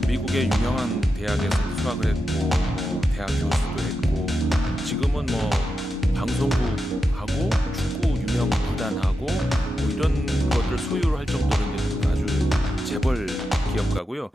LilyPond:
<<
  \new Staff \with { instrumentName = "Tine electric piano" } { \time 4/4 \key cis \mixolydian \tempo 4 = 120 <fis gis ais cis' eis'>8. <fis gis ais cis' dis'>4 <fis gis ais cis' eis'>16 r8 <fis gis ais cis' gis'>8. <dis fis ais cis' eis'>8. | <dis fis ais cis' eis'>8. <dis fis ais cis' dis'>4 <dis fis ais cis' eis'>16 r8 <dis fis ais cis' gis'>8. <dis fis ais cis' eis'>8. | <dis fis ais cis' eis'>8. <dis fis ais cis' dis'>4 <dis fis ais cis' eis'>16 r8 <dis fis ais cis' gis'>8. <fis b cis' dis' ais'>8. | <fis b cis' dis' ais'>8. <fis b cis' dis' gis'>4 <fis b cis' dis' ais'>16 r8 <fis b cis' dis' cis''>8. <fis b cis' dis' ais'>8. |
<fis b cis' dis' ais'>8. <fis b cis' dis' gis'>4 <fis b cis' dis' ais'>16 r8 <fis b cis' dis' cis''>8. <fis b cis' dis' gis'>8. | <fis b cis' dis' gis'>8. <fis b cis' dis' fis'>4 <fis b cis' dis' gis'>16 r8 <fis b cis' dis' b'>8. <fis b cis' dis' gis'>8. | <fis b cis' dis' gis'>8. <fis b cis' dis' fis'>4 <fis b cis' dis' gis'>16 r8 <fis b cis' dis' b'>8. <fis b cis' dis' gis'>8. | }
  \new Staff \with { instrumentName = "Fingered electric bass" } { \clef bass \time 4/4 \key cis \mixolydian fis,16 r16 fis,8 r16 fis,,16 r4 cis,16 fis,16 r8 dis,16 r16 | dis,16 r16 dis,8 r16 ais,,16 r4 cis,16 dis,16 r8 ais,,16 r16 | dis,16 r16 dis,8 r16 ais,,16 r8. dis,16 ais,,16 ais,,16 r4 | b,,16 r16 b,,8 r16 fis,,16 r4 fis,,16 b,,16 r8 fis,,16 r16 |
b,,16 r16 b,,8 r16 fis,,16 r4 fis,,16 b,,16 r8 cis,16 r16 | cis,16 r16 cis,8 r16 gis,,16 r4 b,,16 cis,16 r8 gis,,16 r16 | cis,16 r16 cis,8 r16 gis,,16 r4. r16 gis,,8 r16 | }
  \new DrumStaff \with { instrumentName = "Drums" } \drummode { \time 4/4 <hh bd>16 hh16 hho16 hh16 <hc hh bd>16 hc16 hho16 hh16 <hh bd>8 hho16 <hc hh>16 <hc hh bd>8 hho16 hh16 | <hh bd>16 hh16 hho16 hh16 <hc hh bd>16 hc16 hho16 hh16 <hh bd>8 hho16 hh16 <hc hh bd>8 hho16 hh16 | <hh bd>16 hh16 hho16 hh16 <hc hh bd>16 hc16 hho16 hh16 <hh bd>8 hho16 <hc hh>16 <hc hh bd>8 hho16 hh16 | <hh bd>16 hh16 hho16 hh16 <hc hh bd>16 hc16 hho16 hh16 <hh bd>8 hho16 hh16 <hc hh bd>8 hho16 hh16 |
<hh bd>16 hh16 hho16 hh16 <hc hh bd>16 hc16 hho16 hh16 <hh bd>8 hho16 hc16 <hc hh bd>8 hho16 hh16 | <hh bd>16 hh16 hho16 hh16 <hc hh bd>16 hc16 hho16 hh16 <hh bd>8 hho16 hh16 <hc hh bd>8 hho16 hh16 | <hh bd>16 hh16 hho16 hh16 <hc hh bd>16 <hc hh>16 hho16 hh16 <hh bd>16 hh16 hho16 <hc hh>16 <hc hh bd>16 hh16 hho16 hh16 | }
>>